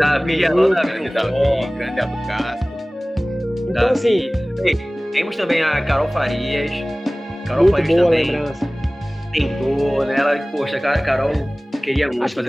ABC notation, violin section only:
X:1
M:4/4
L:1/8
Q:"Swing 16ths" 1/4=77
K:Bbm
V:1 name="Violin section"
[Ecg]4 [^F^d=a]4 | z4 [Fda]4- | [Fda]8 | [Aa]6- [Aa] z |]